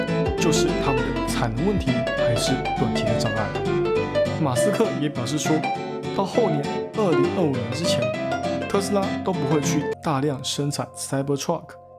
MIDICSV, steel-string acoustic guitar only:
0, 0, Header, 1, 2, 480
1, 0, Start_track
1, 0, Key_signature, 0, "major"
1, 0, Tempo, 298063
1, 1578, Time_signature, 4, 2, 24, 8
1, 15996, End_track
2, 0, Start_track
2, 0, Title_t, "Steel-string acoustic guitar"
2, 0, Program_c, 0, 25
2, 118, Note_on_c, 0, 52, 66
2, 122, Note_on_c, 0, 45, 71
2, 131, Note_on_c, 0, 57, 75
2, 133, Note_on_c, 0, 60, 73
2, 136, Note_on_c, 0, 64, 81
2, 139, Note_on_c, 0, 71, 79
2, 310, Note_off_c, 0, 52, 0
2, 312, Note_off_c, 0, 45, 0
2, 316, Note_off_c, 0, 57, 0
2, 317, Note_off_c, 0, 60, 0
2, 319, Note_off_c, 0, 64, 0
2, 320, Note_off_c, 0, 71, 0
2, 602, Note_on_c, 0, 45, 55
2, 606, Note_on_c, 0, 52, 65
2, 606, Note_on_c, 0, 57, 65
2, 615, Note_on_c, 0, 60, 62
2, 620, Note_on_c, 0, 64, 59
2, 628, Note_on_c, 0, 71, 70
2, 936, Note_off_c, 0, 45, 0
2, 939, Note_off_c, 0, 52, 0
2, 939, Note_off_c, 0, 57, 0
2, 943, Note_off_c, 0, 60, 0
2, 945, Note_off_c, 0, 64, 0
2, 950, Note_off_c, 0, 71, 0
2, 1091, Note_on_c, 0, 45, 85
2, 1094, Note_on_c, 0, 52, 77
2, 1100, Note_on_c, 0, 57, 84
2, 1107, Note_on_c, 0, 60, 81
2, 1108, Note_on_c, 0, 64, 97
2, 1115, Note_on_c, 0, 71, 92
2, 1277, Note_off_c, 0, 45, 0
2, 1278, Note_off_c, 0, 52, 0
2, 1281, Note_off_c, 0, 57, 0
2, 1285, Note_off_c, 0, 60, 0
2, 1285, Note_off_c, 0, 64, 0
2, 1288, Note_off_c, 0, 71, 0
2, 1558, Note_on_c, 0, 48, 57
2, 1569, Note_on_c, 0, 55, 60
2, 1574, Note_on_c, 0, 58, 68
2, 1580, Note_on_c, 0, 64, 59
2, 1585, Note_on_c, 0, 67, 68
2, 1895, Note_off_c, 0, 48, 0
2, 1900, Note_off_c, 0, 55, 0
2, 1903, Note_off_c, 0, 58, 0
2, 1906, Note_off_c, 0, 64, 0
2, 1908, Note_off_c, 0, 67, 0
2, 2053, Note_on_c, 0, 48, 72
2, 2057, Note_on_c, 0, 58, 77
2, 2059, Note_on_c, 0, 55, 75
2, 2068, Note_on_c, 0, 64, 87
2, 2073, Note_on_c, 0, 67, 83
2, 2238, Note_off_c, 0, 48, 0
2, 2240, Note_off_c, 0, 58, 0
2, 2241, Note_off_c, 0, 55, 0
2, 2246, Note_off_c, 0, 64, 0
2, 2248, Note_off_c, 0, 67, 0
2, 2523, Note_on_c, 0, 48, 64
2, 2531, Note_on_c, 0, 55, 59
2, 2538, Note_on_c, 0, 58, 66
2, 2539, Note_on_c, 0, 64, 70
2, 2547, Note_on_c, 0, 67, 71
2, 2858, Note_off_c, 0, 48, 0
2, 2862, Note_off_c, 0, 55, 0
2, 2865, Note_off_c, 0, 58, 0
2, 2866, Note_off_c, 0, 64, 0
2, 2870, Note_off_c, 0, 67, 0
2, 3003, Note_on_c, 0, 48, 80
2, 3016, Note_on_c, 0, 58, 89
2, 3018, Note_on_c, 0, 55, 88
2, 3025, Note_on_c, 0, 64, 86
2, 3026, Note_on_c, 0, 67, 95
2, 3193, Note_off_c, 0, 48, 0
2, 3200, Note_off_c, 0, 58, 0
2, 3201, Note_off_c, 0, 55, 0
2, 3204, Note_off_c, 0, 64, 0
2, 3205, Note_off_c, 0, 67, 0
2, 3489, Note_on_c, 0, 50, 60
2, 3495, Note_on_c, 0, 57, 62
2, 3496, Note_on_c, 0, 60, 61
2, 3499, Note_on_c, 0, 66, 73
2, 3512, Note_on_c, 0, 69, 64
2, 3821, Note_off_c, 0, 50, 0
2, 3824, Note_off_c, 0, 57, 0
2, 3825, Note_off_c, 0, 60, 0
2, 3826, Note_off_c, 0, 66, 0
2, 3833, Note_off_c, 0, 69, 0
2, 3965, Note_on_c, 0, 50, 79
2, 3972, Note_on_c, 0, 57, 78
2, 3980, Note_on_c, 0, 60, 69
2, 3983, Note_on_c, 0, 66, 78
2, 3987, Note_on_c, 0, 69, 74
2, 4155, Note_off_c, 0, 50, 0
2, 4158, Note_off_c, 0, 57, 0
2, 4162, Note_off_c, 0, 60, 0
2, 4163, Note_off_c, 0, 66, 0
2, 4165, Note_off_c, 0, 69, 0
2, 4447, Note_on_c, 0, 50, 61
2, 4462, Note_on_c, 0, 60, 58
2, 4463, Note_on_c, 0, 57, 62
2, 4471, Note_on_c, 0, 66, 66
2, 4474, Note_on_c, 0, 69, 64
2, 4780, Note_off_c, 0, 50, 0
2, 4788, Note_off_c, 0, 57, 0
2, 4788, Note_off_c, 0, 60, 0
2, 4792, Note_off_c, 0, 66, 0
2, 4794, Note_off_c, 0, 69, 0
2, 4933, Note_on_c, 0, 50, 81
2, 4935, Note_on_c, 0, 57, 79
2, 4943, Note_on_c, 0, 60, 91
2, 4951, Note_on_c, 0, 66, 99
2, 4954, Note_on_c, 0, 69, 92
2, 5119, Note_off_c, 0, 50, 0
2, 5120, Note_off_c, 0, 57, 0
2, 5124, Note_off_c, 0, 60, 0
2, 5128, Note_off_c, 0, 66, 0
2, 5129, Note_off_c, 0, 69, 0
2, 5404, Note_on_c, 0, 50, 59
2, 5410, Note_on_c, 0, 43, 58
2, 5414, Note_on_c, 0, 55, 61
2, 5419, Note_on_c, 0, 59, 62
2, 5423, Note_on_c, 0, 62, 58
2, 5427, Note_on_c, 0, 67, 66
2, 5739, Note_off_c, 0, 50, 0
2, 5742, Note_off_c, 0, 43, 0
2, 5744, Note_off_c, 0, 55, 0
2, 5747, Note_off_c, 0, 59, 0
2, 5748, Note_off_c, 0, 62, 0
2, 5750, Note_off_c, 0, 67, 0
2, 5876, Note_on_c, 0, 43, 77
2, 5877, Note_on_c, 0, 50, 75
2, 5882, Note_on_c, 0, 55, 76
2, 5889, Note_on_c, 0, 59, 81
2, 5889, Note_on_c, 0, 67, 81
2, 5891, Note_on_c, 0, 62, 90
2, 6070, Note_off_c, 0, 43, 0
2, 6071, Note_off_c, 0, 50, 0
2, 6073, Note_off_c, 0, 55, 0
2, 6077, Note_off_c, 0, 59, 0
2, 6077, Note_off_c, 0, 67, 0
2, 6078, Note_off_c, 0, 62, 0
2, 6361, Note_on_c, 0, 43, 56
2, 6366, Note_on_c, 0, 50, 62
2, 6367, Note_on_c, 0, 55, 64
2, 6371, Note_on_c, 0, 59, 68
2, 6381, Note_on_c, 0, 67, 69
2, 6382, Note_on_c, 0, 62, 66
2, 6697, Note_off_c, 0, 43, 0
2, 6700, Note_off_c, 0, 50, 0
2, 6700, Note_off_c, 0, 55, 0
2, 6703, Note_off_c, 0, 59, 0
2, 6707, Note_off_c, 0, 67, 0
2, 6708, Note_off_c, 0, 62, 0
2, 6844, Note_on_c, 0, 43, 78
2, 6845, Note_on_c, 0, 50, 80
2, 6854, Note_on_c, 0, 55, 83
2, 6854, Note_on_c, 0, 59, 87
2, 6858, Note_on_c, 0, 62, 89
2, 6868, Note_on_c, 0, 67, 101
2, 7035, Note_off_c, 0, 43, 0
2, 7035, Note_off_c, 0, 50, 0
2, 7039, Note_off_c, 0, 59, 0
2, 7040, Note_off_c, 0, 55, 0
2, 7041, Note_off_c, 0, 62, 0
2, 7046, Note_off_c, 0, 67, 0
2, 7322, Note_on_c, 0, 48, 53
2, 7333, Note_on_c, 0, 55, 62
2, 7344, Note_on_c, 0, 59, 62
2, 7350, Note_on_c, 0, 67, 58
2, 7351, Note_on_c, 0, 64, 65
2, 7658, Note_off_c, 0, 48, 0
2, 7663, Note_off_c, 0, 55, 0
2, 7669, Note_off_c, 0, 59, 0
2, 7672, Note_off_c, 0, 64, 0
2, 7672, Note_off_c, 0, 67, 0
2, 7794, Note_on_c, 0, 48, 74
2, 7804, Note_on_c, 0, 55, 78
2, 7809, Note_on_c, 0, 59, 67
2, 7811, Note_on_c, 0, 64, 80
2, 7818, Note_on_c, 0, 67, 79
2, 7989, Note_off_c, 0, 48, 0
2, 7994, Note_off_c, 0, 55, 0
2, 7997, Note_off_c, 0, 59, 0
2, 7998, Note_off_c, 0, 64, 0
2, 8002, Note_off_c, 0, 67, 0
2, 8293, Note_on_c, 0, 48, 56
2, 8295, Note_on_c, 0, 55, 64
2, 8307, Note_on_c, 0, 59, 62
2, 8307, Note_on_c, 0, 64, 69
2, 8310, Note_on_c, 0, 67, 67
2, 8623, Note_off_c, 0, 48, 0
2, 8624, Note_off_c, 0, 55, 0
2, 8630, Note_off_c, 0, 59, 0
2, 8630, Note_off_c, 0, 64, 0
2, 8632, Note_off_c, 0, 67, 0
2, 8753, Note_on_c, 0, 48, 73
2, 8772, Note_on_c, 0, 55, 77
2, 8773, Note_on_c, 0, 59, 91
2, 8778, Note_on_c, 0, 64, 80
2, 8781, Note_on_c, 0, 67, 94
2, 8949, Note_off_c, 0, 48, 0
2, 8958, Note_off_c, 0, 55, 0
2, 8959, Note_off_c, 0, 59, 0
2, 8961, Note_off_c, 0, 64, 0
2, 8962, Note_off_c, 0, 67, 0
2, 9245, Note_on_c, 0, 50, 50
2, 9255, Note_on_c, 0, 57, 67
2, 9259, Note_on_c, 0, 66, 67
2, 9260, Note_on_c, 0, 60, 64
2, 9269, Note_on_c, 0, 69, 65
2, 9579, Note_off_c, 0, 50, 0
2, 9584, Note_off_c, 0, 57, 0
2, 9586, Note_off_c, 0, 66, 0
2, 9587, Note_off_c, 0, 60, 0
2, 9591, Note_off_c, 0, 69, 0
2, 9708, Note_on_c, 0, 50, 69
2, 9719, Note_on_c, 0, 57, 73
2, 9730, Note_on_c, 0, 60, 69
2, 9731, Note_on_c, 0, 66, 74
2, 9731, Note_on_c, 0, 69, 82
2, 9906, Note_off_c, 0, 50, 0
2, 9911, Note_off_c, 0, 57, 0
2, 9917, Note_off_c, 0, 60, 0
2, 9917, Note_off_c, 0, 66, 0
2, 9917, Note_off_c, 0, 69, 0
2, 10197, Note_on_c, 0, 50, 69
2, 10203, Note_on_c, 0, 60, 60
2, 10204, Note_on_c, 0, 57, 60
2, 10214, Note_on_c, 0, 69, 64
2, 10219, Note_on_c, 0, 66, 68
2, 10534, Note_off_c, 0, 50, 0
2, 10538, Note_off_c, 0, 57, 0
2, 10538, Note_off_c, 0, 60, 0
2, 10543, Note_off_c, 0, 69, 0
2, 10546, Note_off_c, 0, 66, 0
2, 10680, Note_on_c, 0, 50, 80
2, 10688, Note_on_c, 0, 57, 88
2, 10695, Note_on_c, 0, 66, 84
2, 10696, Note_on_c, 0, 60, 97
2, 10701, Note_on_c, 0, 69, 94
2, 10872, Note_off_c, 0, 50, 0
2, 10875, Note_off_c, 0, 57, 0
2, 10879, Note_off_c, 0, 60, 0
2, 10879, Note_off_c, 0, 66, 0
2, 10882, Note_off_c, 0, 69, 0
2, 11169, Note_on_c, 0, 43, 65
2, 11169, Note_on_c, 0, 50, 61
2, 11178, Note_on_c, 0, 55, 56
2, 11184, Note_on_c, 0, 62, 65
2, 11187, Note_on_c, 0, 59, 69
2, 11193, Note_on_c, 0, 67, 61
2, 11500, Note_off_c, 0, 43, 0
2, 11500, Note_off_c, 0, 50, 0
2, 11505, Note_off_c, 0, 55, 0
2, 11508, Note_off_c, 0, 62, 0
2, 11510, Note_off_c, 0, 59, 0
2, 11512, Note_off_c, 0, 67, 0
2, 11648, Note_on_c, 0, 43, 84
2, 11657, Note_on_c, 0, 50, 84
2, 11664, Note_on_c, 0, 55, 85
2, 11664, Note_on_c, 0, 59, 80
2, 11667, Note_on_c, 0, 67, 88
2, 11671, Note_on_c, 0, 62, 78
2, 11835, Note_off_c, 0, 43, 0
2, 11840, Note_off_c, 0, 50, 0
2, 11843, Note_off_c, 0, 55, 0
2, 11843, Note_off_c, 0, 59, 0
2, 11845, Note_off_c, 0, 67, 0
2, 11847, Note_off_c, 0, 62, 0
2, 12130, Note_on_c, 0, 43, 66
2, 12140, Note_on_c, 0, 50, 62
2, 12142, Note_on_c, 0, 55, 68
2, 12153, Note_on_c, 0, 62, 64
2, 12154, Note_on_c, 0, 59, 62
2, 12158, Note_on_c, 0, 67, 69
2, 12460, Note_off_c, 0, 43, 0
2, 12466, Note_off_c, 0, 50, 0
2, 12467, Note_off_c, 0, 55, 0
2, 12472, Note_off_c, 0, 62, 0
2, 12473, Note_off_c, 0, 59, 0
2, 12475, Note_off_c, 0, 67, 0
2, 12617, Note_on_c, 0, 43, 90
2, 12617, Note_on_c, 0, 50, 77
2, 12625, Note_on_c, 0, 55, 83
2, 12628, Note_on_c, 0, 59, 90
2, 12633, Note_on_c, 0, 67, 105
2, 12634, Note_on_c, 0, 62, 93
2, 12799, Note_off_c, 0, 43, 0
2, 12799, Note_off_c, 0, 50, 0
2, 12803, Note_off_c, 0, 55, 0
2, 12805, Note_off_c, 0, 59, 0
2, 12808, Note_off_c, 0, 62, 0
2, 12808, Note_off_c, 0, 67, 0
2, 13102, Note_on_c, 0, 48, 59
2, 13108, Note_on_c, 0, 59, 62
2, 13111, Note_on_c, 0, 55, 65
2, 13116, Note_on_c, 0, 64, 69
2, 13119, Note_on_c, 0, 67, 60
2, 13427, Note_off_c, 0, 48, 0
2, 13430, Note_off_c, 0, 59, 0
2, 13431, Note_off_c, 0, 55, 0
2, 13434, Note_off_c, 0, 64, 0
2, 13435, Note_off_c, 0, 67, 0
2, 13580, Note_on_c, 0, 48, 72
2, 13592, Note_on_c, 0, 55, 77
2, 13594, Note_on_c, 0, 59, 76
2, 13599, Note_on_c, 0, 64, 85
2, 13601, Note_on_c, 0, 67, 87
2, 13761, Note_off_c, 0, 48, 0
2, 13767, Note_off_c, 0, 55, 0
2, 13768, Note_off_c, 0, 59, 0
2, 13770, Note_off_c, 0, 64, 0
2, 13772, Note_off_c, 0, 67, 0
2, 14055, Note_on_c, 0, 48, 65
2, 14065, Note_on_c, 0, 55, 58
2, 14071, Note_on_c, 0, 59, 65
2, 14073, Note_on_c, 0, 64, 65
2, 14083, Note_on_c, 0, 67, 64
2, 14383, Note_off_c, 0, 48, 0
2, 14388, Note_off_c, 0, 55, 0
2, 14391, Note_off_c, 0, 59, 0
2, 14392, Note_off_c, 0, 64, 0
2, 14397, Note_off_c, 0, 67, 0
2, 14526, Note_on_c, 0, 48, 84
2, 14536, Note_on_c, 0, 55, 86
2, 14538, Note_on_c, 0, 59, 87
2, 14538, Note_on_c, 0, 64, 97
2, 14542, Note_on_c, 0, 67, 88
2, 14714, Note_off_c, 0, 48, 0
2, 14719, Note_off_c, 0, 55, 0
2, 14720, Note_off_c, 0, 59, 0
2, 14720, Note_off_c, 0, 64, 0
2, 14722, Note_off_c, 0, 67, 0
2, 15025, Note_on_c, 0, 52, 58
2, 15026, Note_on_c, 0, 48, 54
2, 15034, Note_on_c, 0, 55, 55
2, 15037, Note_on_c, 0, 60, 63
2, 15044, Note_on_c, 0, 64, 53
2, 15046, Note_on_c, 0, 69, 67
2, 15349, Note_off_c, 0, 48, 0
2, 15349, Note_off_c, 0, 52, 0
2, 15353, Note_off_c, 0, 55, 0
2, 15355, Note_off_c, 0, 60, 0
2, 15358, Note_off_c, 0, 64, 0
2, 15359, Note_off_c, 0, 69, 0
2, 15494, Note_on_c, 0, 48, 79
2, 15501, Note_on_c, 0, 52, 82
2, 15507, Note_on_c, 0, 55, 78
2, 15512, Note_on_c, 0, 60, 68
2, 15512, Note_on_c, 0, 64, 73
2, 15517, Note_on_c, 0, 69, 76
2, 15679, Note_off_c, 0, 48, 0
2, 15682, Note_off_c, 0, 52, 0
2, 15685, Note_off_c, 0, 55, 0
2, 15687, Note_off_c, 0, 64, 0
2, 15688, Note_off_c, 0, 60, 0
2, 15690, Note_off_c, 0, 69, 0
2, 15996, End_track
0, 0, End_of_file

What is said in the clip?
就是他们的产能问题还是短期的障碍啊。马斯克也表示说，到后年二零二五年之前，特斯拉都不会去大量生产 Cybertruck，